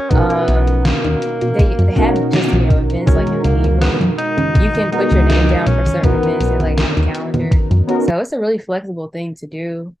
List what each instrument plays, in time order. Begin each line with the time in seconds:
Already playing: tenor saxophone C#4
0.09 analog synth bass B1, synth keys B2 C#4 D#4 F#4 A#4, tenor saxophone B3, kick, closed hi-hat
0.29 tenor saxophone B3, closed hi-hat
0.48 analog synth bass B1, closed hi-hat
0.67 closed hi-hat
0.84 tenor saxophone A#3, snare, closed hi-hat
1.04 analog synth bass D#2, closed hi-hat
1.22 closed hi-hat
1.41 analog synth bass B2, closed hi-hat
1.59 kick, closed hi-hat
1.79 analog synth bass F#2, closed hi-hat
1.95 synth keys B2 C#4 D#4 F#4 A#4, kick, closed hi-hat
2.16 closed hi-hat
2.33 snare, closed hi-hat
2.53 analog synth bass B1, closed hi-hat
2.70 kick, closed hi-hat
2.90 closed hi-hat
3.06 analog synth bass C#2, synth keys B2 G#3 D#4 F#4 A#4, tenor saxophone C#4, kick, closed hi-hat, high conga
3.27 closed hi-hat, high conga
3.44 analog synth bass C#2, tenor saxophone A#3, closed hi-hat
3.64 closed hi-hat, high conga
3.81 tenor saxophone B3, snare, closed hi-hat, high conga
4.00 analog synth bass F#2, closed hi-hat, high conga
4.18 tenor saxophone D#4, closed hi-hat
4.37 analog synth bass C#3, closed hi-hat, high conga
4.55 analog synth bass B2, kick, closed hi-hat, high conga
4.75 closed hi-hat, high conga
4.92 synth keys G#3 B3 D#4 F#4 A#4, tenor saxophone D#4, closed hi-hat
5.12 analog synth bass C#2, closed hi-hat, high conga
5.30 snare, closed hi-hat, high conga
5.49 closed hi-hat, high conga
5.66 analog synth bass B1, tenor saxophone C#4, closed hi-hat
5.86 closed hi-hat, high conga
6.02 analog synth bass B1, synth keys B3 C#4 D#4 F#4 A#4, tenor saxophone B3, kick, closed hi-hat, high conga
6.23 closed hi-hat, high conga
6.40 analog synth bass B1, closed hi-hat
6.60 closed hi-hat, high conga
6.78 snare, closed hi-hat, high conga
6.97 analog synth bass D#2, closed hi-hat, high conga
7.15 closed hi-hat
7.34 analog synth bass B2, closed hi-hat, high conga
7.52 kick, closed hi-hat, high conga
7.71 analog synth bass F#2, closed hi-hat, high conga
7.87 synth keys B3 C#4 D#4 F#4 A#4, closed hi-hat